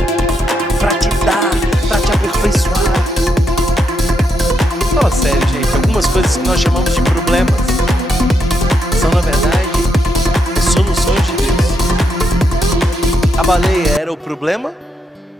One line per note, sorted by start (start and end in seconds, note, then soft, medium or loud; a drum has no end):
0.00 13.97 F4 medium
0.00 13.97 C5 medium
0.00 3.39 G#5 medium
0.08 0.15 F4 medium
0.08 closed hi-hat medium
0.18 0.25 F1 medium
0.18 0.25 F4 medium
0.18 0.24 F4 medium
0.18 closed hi-hat medium
0.29 0.35 F1 loud
0.29 0.35 F4 medium
0.29 0.34 F4 loud
0.29 open hi-hat loud
0.39 0.46 F1 medium
0.39 0.45 F4 medium
0.39 closed hi-hat medium
0.49 0.56 F4 medium
0.49 0.58 C5 medium
0.49 clap loud
0.49 closed hi-hat medium
0.60 0.63 F4 medium
0.60 0.66 F4 medium
0.60 closed hi-hat medium
0.70 0.77 D#1 loud
0.70 0.76 F4 medium
0.70 open hi-hat medium
0.80 0.87 F1 medium
0.80 0.86 F4 medium
0.80 closed hi-hat soft
0.90 0.96 F4 loud
0.90 0.97 F4 loud
0.90 closed hi-hat medium
1.01 1.07 F1 medium
1.01 1.07 F4 medium
1.01 closed hi-hat medium
1.11 1.18 F1 medium
1.11 1.16 F4 medium
1.11 1.17 F4 medium
1.11 open hi-hat loud
1.21 1.28 F1 medium
1.21 1.27 F4 loud
1.21 1.28 F4 medium
1.21 closed hi-hat medium
1.31 1.38 F4 medium
1.31 clap loud
1.31 closed hi-hat medium
1.42 1.48 F4 medium
1.42 1.47 F5 medium
1.42 closed hi-hat medium
1.52 1.59 F1 medium
1.52 1.58 F4 medium
1.52 1.58 F#5 medium
1.52 open hi-hat medium
1.62 1.69 D#1 medium
1.62 1.69 F4 medium
1.62 1.71 F#4 medium
1.62 closed hi-hat medium
1.73 13.97 F3 medium
1.73 1.78 F4 loud
1.73 1.79 C5 loud
1.73 kick loud
1.73 closed hi-hat medium
1.73 tambourine medium
1.73 crash medium
1.83 1.90 F1 medium
1.83 1.89 F4 medium
1.83 closed hi-hat medium
1.83 tambourine soft
1.93 2.00 F1 medium
1.93 1.99 F4 medium
1.93 2.01 C5 medium
1.93 open hi-hat loud
1.93 tambourine loud
2.03 2.10 F1 medium
2.03 2.07 F4 medium
2.03 2.10 G#4 medium
2.03 closed hi-hat medium
2.03 tambourine soft
2.14 2.20 F4 medium
2.14 kick loud
2.14 clap loud
2.14 closed hi-hat medium
2.14 tambourine medium
2.24 2.30 F4 medium
2.24 closed hi-hat medium
2.24 tambourine soft
2.33 2.41 D#1 medium
2.33 2.40 F4 loud
2.33 2.41 A#4 loud
2.33 open hi-hat medium
2.33 tambourine loud
2.44 2.51 F1 medium
2.44 2.51 F4 medium
2.44 closed hi-hat medium
2.44 tambourine soft
2.55 2.61 F4 medium
2.55 2.63 C5 medium
2.55 kick loud
2.55 closed hi-hat medium
2.55 tambourine soft
2.65 2.72 F1 medium
2.65 2.68 F4 medium
2.65 2.71 F4 medium
2.65 closed hi-hat medium
2.65 tambourine soft
2.75 2.82 F1 medium
2.75 2.82 G#4 medium
2.75 open hi-hat loud
2.75 tambourine medium
2.85 2.92 F1 medium
2.85 2.92 F4 medium
2.85 2.91 F4 medium
2.85 closed hi-hat medium
2.85 tambourine soft
2.96 3.01 F4 loud
2.96 3.02 C5 medium
2.96 kick loud
2.96 clap loud
2.96 closed hi-hat medium
2.96 tambourine soft
3.06 3.12 F4 medium
3.06 closed hi-hat medium
3.06 tambourine soft
3.16 3.23 F1 medium
3.16 3.23 F4 medium
3.16 3.25 C5 medium
3.16 open hi-hat loud
3.16 tambourine medium
3.27 3.33 F1 medium
3.27 3.30 F4 medium
3.27 closed hi-hat medium
3.27 tambourine soft
3.37 3.43 F4 medium
3.37 9.97 F5 medium
3.37 kick loud
3.37 closed hi-hat medium
3.37 tambourine soft
3.47 3.54 F1 medium
3.47 3.54 F4 medium
3.47 3.53 F4 medium
3.47 closed hi-hat medium
3.47 tambourine soft
3.57 3.64 F1 loud
3.57 3.64 F4 loud
3.57 3.63 F4 loud
3.57 open hi-hat loud
3.57 tambourine loud
3.68 3.74 F1 medium
3.68 3.74 F4 medium
3.68 closed hi-hat medium
3.68 tambourine soft
3.78 3.84 F4 medium
3.78 3.86 C5 medium
3.78 kick loud
3.78 clap loud
3.78 closed hi-hat medium
3.78 tambourine medium
3.88 3.95 F4 loud
3.88 3.92 F4 medium
3.88 closed hi-hat medium
3.88 tambourine soft
3.99 4.05 D#1 medium
3.99 4.05 F4 medium
3.99 open hi-hat medium
3.99 tambourine loud
4.09 4.16 F1 medium
4.09 4.15 F4 medium
4.09 4.14 F4 medium
4.09 closed hi-hat soft
4.09 tambourine soft
4.19 4.25 F4 loud
4.19 kick loud
4.19 closed hi-hat medium
4.19 tambourine medium
4.29 4.36 F1 medium
4.29 4.36 F4 medium
4.29 closed hi-hat medium
4.29 tambourine soft
4.39 4.46 F1 loud
4.39 4.46 F4 medium
4.39 4.48 C5 medium
4.39 open hi-hat loud
4.39 tambourine medium
4.50 4.57 F1 medium
4.50 4.53 F4 medium
4.50 4.56 C5 medium
4.50 closed hi-hat medium
4.50 tambourine soft
4.60 4.67 F4 medium
4.60 kick loud
4.60 clap loud
4.60 closed hi-hat medium
4.60 tambourine soft
4.70 4.76 F4 medium
4.70 4.77 F4 medium
4.70 closed hi-hat medium
4.70 tambourine soft
4.81 4.88 F1 medium
4.81 4.86 F4 loud
4.81 4.87 G#4 medium
4.81 open hi-hat loud
4.81 tambourine loud
4.91 4.98 F1 medium
4.91 4.97 F4 medium
4.91 closed hi-hat medium
4.91 tambourine soft
5.01 5.08 A#4 medium
5.01 5.10 C5 medium
5.01 kick loud
5.01 closed hi-hat medium
5.01 tambourine medium
5.12 5.18 F1 medium
5.12 5.18 C4 medium
5.12 5.15 F4 medium
5.12 closed hi-hat medium
5.12 tambourine soft
5.22 5.29 F1 medium
5.22 5.28 C4 medium
5.22 open hi-hat loud
5.22 tambourine medium
5.32 5.39 F1 medium
5.32 5.38 F4 medium
5.32 5.39 F4 medium
5.32 closed hi-hat medium
5.32 tambourine soft
5.42 5.49 C4 medium
5.42 5.48 F4 loud
5.42 kick loud
5.42 clap loud
5.42 closed hi-hat medium
5.42 tambourine medium
5.52 5.59 C4 medium
5.52 closed hi-hat soft
5.52 tambourine soft
5.63 5.70 D#1 loud
5.63 5.69 G#4 loud
5.63 5.71 C5 medium
5.63 open hi-hat loud
5.63 tambourine medium
5.73 5.80 F1 medium
5.73 5.80 C4 medium
5.73 5.77 F4 medium
5.73 closed hi-hat soft
5.73 tambourine soft
5.84 5.90 C4 medium
5.84 kick loud
5.84 closed hi-hat medium
5.84 tambourine soft
5.94 6.01 F1 medium
5.94 6.00 C4 medium
5.94 5.99 F4 medium
5.94 closed hi-hat soft
5.94 tambourine soft
6.04 6.11 F1 medium
6.04 6.10 F4 loud
6.04 6.10 F#4 medium
6.04 open hi-hat loud
6.04 tambourine loud
6.14 6.21 F1 medium
6.14 6.21 C4 medium
6.14 closed hi-hat soft
6.14 tambourine soft
6.24 6.31 A#4 medium
6.24 6.33 C5 medium
6.24 kick loud
6.24 clap loud
6.24 closed hi-hat medium
6.24 tambourine medium
6.35 6.41 C4 medium
6.35 6.38 F4 medium
6.35 closed hi-hat medium
6.35 tambourine soft
6.45 6.52 F1 medium
6.45 6.52 C4 medium
6.45 open hi-hat loud
6.45 tambourine medium
6.55 6.62 F1 medium
6.55 6.61 F4 medium
6.55 closed hi-hat medium
6.55 tambourine soft
6.66 6.72 C4 medium
6.66 6.71 F4 loud
6.66 kick loud
6.66 closed hi-hat medium
6.66 tambourine medium
6.76 6.83 F1 medium
6.76 6.82 C4 medium
6.76 closed hi-hat medium
6.76 tambourine soft
6.86 6.93 F1 loud
6.86 6.93 F4 loud
6.86 6.95 C5 medium
6.86 open hi-hat loud
6.86 tambourine loud
6.97 7.03 F1 medium
6.97 7.03 C4 medium
6.97 7.00 F4 medium
6.97 closed hi-hat soft
6.97 tambourine soft
7.07 7.13 C4 medium
7.07 kick loud
7.07 clap loud
7.07 closed hi-hat medium
7.07 tambourine medium
7.17 7.23 F4 medium
7.17 7.23 F4 loud
7.17 closed hi-hat medium
7.17 tambourine soft
7.27 7.34 D#1 medium
7.27 7.34 C4 medium
7.27 7.33 F4 loud
7.27 open hi-hat loud
7.27 tambourine medium
7.38 7.44 F1 medium
7.38 7.44 C4 medium
7.38 closed hi-hat soft
7.38 tambourine soft
7.48 7.54 G#4 loud
7.48 7.56 C5 medium
7.48 kick loud
7.48 closed hi-hat medium
7.48 tambourine medium
7.58 7.65 F1 medium
7.58 7.65 C4 medium
7.58 7.62 F4 medium
7.58 closed hi-hat medium
7.58 tambourine soft
7.68 7.75 F1 loud
7.68 7.75 C4 medium
7.68 7.74 F#4 loud
7.68 open hi-hat loud
7.68 tambourine medium
7.78 7.85 F1 medium
7.78 7.84 F4 medium
7.78 7.85 C5 medium
7.78 closed hi-hat medium
7.78 tambourine soft
7.89 7.95 C4 medium
7.89 7.95 G#4 medium
7.89 kick loud
7.89 clap loud
7.89 closed hi-hat medium
7.89 tambourine medium
7.99 8.06 C4 medium
7.99 closed hi-hat medium
7.99 tambourine soft
8.10 8.16 F1 loud
8.10 8.16 D#5 medium
8.10 8.18 F#5 medium
8.10 open hi-hat loud
8.10 tambourine medium
8.19 8.27 F1 medium
8.19 8.26 C4 medium
8.19 8.25 F4 medium
8.19 closed hi-hat soft
8.19 tambourine soft
8.30 8.36 C5 loud
8.30 kick loud
8.30 closed hi-hat medium
8.30 tambourine soft
8.40 8.47 F1 medium
8.40 8.46 F4 medium
8.40 8.47 F4 medium
8.40 closed hi-hat medium
8.40 tambourine soft
8.51 8.57 F1 loud
8.51 8.56 F4 loud
8.51 8.57 F4 medium
8.51 open hi-hat loud
8.51 tambourine loud
8.61 8.68 F1 medium
8.61 8.67 G#4 loud
8.61 closed hi-hat medium
8.61 tambourine soft
8.71 8.77 F4 medium
8.71 8.78 F4 medium
8.71 kick loud
8.71 clap loud
8.71 closed hi-hat medium
8.71 tambourine medium
8.81 8.88 F4 medium
8.81 8.85 F4 medium
8.81 closed hi-hat medium
8.81 tambourine soft
8.92 8.98 D#1 medium
8.92 8.98 A#4 medium
8.92 open hi-hat medium
8.92 tambourine loud
9.02 9.09 F1 medium
9.02 9.08 F4 medium
9.02 closed hi-hat soft
9.02 tambourine soft
9.12 9.18 F4 loud
9.12 9.19 F4 medium
9.12 kick loud
9.12 closed hi-hat medium
9.12 tambourine medium
9.23 9.29 F1 medium
9.23 9.29 F4 medium
9.23 closed hi-hat medium
9.23 tambourine soft
9.33 9.40 F1 medium
9.33 9.38 F4 medium
9.33 9.39 G#4 medium
9.33 open hi-hat loud
9.33 tambourine medium
9.43 9.50 F1 medium
9.43 9.46 F4 medium
9.43 9.50 F4 medium
9.43 closed hi-hat soft
9.43 tambourine soft
9.53 9.60 C5 medium
9.53 kick loud
9.53 clap loud
9.53 closed hi-hat medium
9.53 tambourine medium
9.64 9.69 F4 medium
9.64 9.70 F4 medium
9.64 closed hi-hat medium
9.64 tambourine soft
9.74 9.81 F1 medium
9.74 9.80 F4 loud
9.74 9.80 F4 medium
9.74 open hi-hat medium
9.74 tambourine medium
9.84 9.91 F1 medium
9.84 closed hi-hat medium
9.84 tambourine soft
9.95 10.00 F4 medium
9.95 10.01 F4 medium
9.95 13.97 A#5 medium
9.95 kick loud
9.95 closed hi-hat medium
9.95 tambourine soft
10.05 10.11 F1 medium
10.05 10.08 F4 medium
10.05 10.11 F4 medium
10.05 closed hi-hat medium
10.05 tambourine soft
10.15 10.22 F1 loud
10.15 10.21 F4 medium
10.15 open hi-hat loud
10.15 tambourine medium
10.25 10.32 F1 medium
10.25 10.31 F4 medium
10.25 10.32 F4 medium
10.25 closed hi-hat medium
10.25 tambourine soft
10.35 10.41 F4 loud
10.35 10.42 F4 medium
10.35 kick loud
10.35 clap loud
10.35 closed hi-hat medium
10.35 tambourine medium
10.46 10.52 F4 medium
10.46 closed hi-hat medium
10.46 tambourine soft
10.56 10.63 D#1 medium
10.56 10.62 F4 medium
10.56 open hi-hat medium
10.56 tambourine loud
10.66 10.73 F1 medium
10.66 10.70 F4 medium
10.66 10.73 F4 medium
10.66 closed hi-hat medium
10.66 tambourine soft
10.77 10.83 F4 loud
10.77 kick loud
10.77 closed hi-hat medium
10.77 tambourine medium
10.87 10.94 F1 medium
10.87 10.93 F4 medium
10.87 closed hi-hat medium
10.87 tambourine soft
10.97 11.04 F1 medium
10.97 11.03 F4 loud
10.97 11.04 F4 medium
10.97 open hi-hat loud
10.97 tambourine medium
11.07 11.14 F1 medium
11.07 11.14 C5 medium
11.07 closed hi-hat medium
11.07 tambourine soft
11.18 11.23 F4 medium
11.18 11.24 F4 medium
11.18 kick loud
11.18 clap loud
11.18 closed hi-hat medium
11.18 tambourine medium
11.28 11.34 F4 medium
11.28 11.31 F4 medium
11.28 closed hi-hat medium
11.28 tambourine soft
11.38 11.45 F1 loud
11.38 11.45 G#4 medium
11.38 open hi-hat loud
11.38 tambourine medium
11.49 11.55 F1 medium
11.49 11.54 F4 medium
11.49 11.55 F4 medium
11.49 closed hi-hat medium
11.49 tambourine soft
11.58 11.64 F4 loud
11.58 11.65 C5 loud
11.58 kick loud
11.58 closed hi-hat medium
11.58 tambourine soft
11.69 11.76 F1 medium
11.69 11.76 F4 medium
11.69 closed hi-hat medium
11.69 tambourine soft
11.79 11.86 F1 loud
11.79 11.85 F4 medium
11.79 11.86 F4 medium
11.79 open hi-hat loud
11.79 tambourine medium
11.90 11.96 F1 medium
11.90 11.93 F4 medium
11.90 11.96 G#4 medium
11.90 closed hi-hat medium
11.90 tambourine soft
11.99 12.06 F4 medium
11.99 kick loud
11.99 clap loud
11.99 closed hi-hat medium
11.99 tambourine medium
12.10 12.17 F4 medium
12.10 12.16 F4 medium
12.10 closed hi-hat medium
12.10 tambourine soft
12.20 12.27 D#1 loud
12.20 12.26 F4 loud
12.20 12.27 A#4 loud
12.20 open hi-hat medium
12.20 tambourine medium
12.31 12.38 F1 medium
12.31 12.37 F4 medium
12.31 closed hi-hat medium
12.31 tambourine soft
12.41 12.47 F4 medium
12.41 kick loud
12.41 closed hi-hat medium
12.41 tambourine medium
12.51 12.58 F1 medium
12.51 12.55 F4 medium
12.51 12.58 F4 medium
12.51 closed hi-hat medium
12.51 tambourine soft
12.61 12.68 F1 loud
12.61 12.68 G#4 medium
12.61 open hi-hat loud
12.61 tambourine medium
12.72 12.79 F1 medium
12.72 12.77 F4 medium
12.72 12.78 F4 medium
12.72 closed hi-hat medium
12.72 tambourine soft
12.82 12.88 F4 loud
12.82 12.89 C5 medium
12.82 kick loud
12.82 clap loud
12.82 closed hi-hat medium
12.82 tambourine soft
12.92 12.99 F4 medium
12.92 closed hi-hat medium
12.92 tambourine soft
13.03 13.09 F1 medium
13.03 13.09 F4 medium
13.03 13.08 F4 medium
13.03 open hi-hat medium
13.03 tambourine medium
13.13 13.20 F1 medium
13.13 13.16 F4 medium
13.13 closed hi-hat medium
13.13 tambourine soft
13.23 13.30 F4 medium
13.23 kick loud
13.23 closed hi-hat medium
13.23 tambourine medium
13.34 13.40 F1 medium
13.34 13.39 F4 medium
13.34 13.40 F4 medium
13.34 closed hi-hat medium
13.34 tambourine soft
13.44 13.51 F1 loud
13.44 13.49 F4 loud
13.44 13.50 F4 loud
13.44 open hi-hat loud
13.44 tambourine medium
13.54 13.61 F1 medium
13.54 13.60 F4 medium
13.54 closed hi-hat medium
13.54 tambourine soft
13.64 13.70 F4 medium
13.64 13.71 F4 medium
13.64 kick loud
13.64 clap loud
13.64 closed hi-hat medium
13.64 tambourine soft
13.74 13.78 F4 medium
13.74 13.81 F4 medium
13.74 closed hi-hat medium
13.74 tambourine soft
13.85 13.92 D#1 loud
13.85 13.91 F4 medium
13.85 open hi-hat medium
13.85 tambourine medium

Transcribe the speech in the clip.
para te dar, para te aperfeiçoar. Fala sério, gente. Algumas coisas que nós chamamos de problemas são, na verdade, as soluções de Deus. A baleia era o problema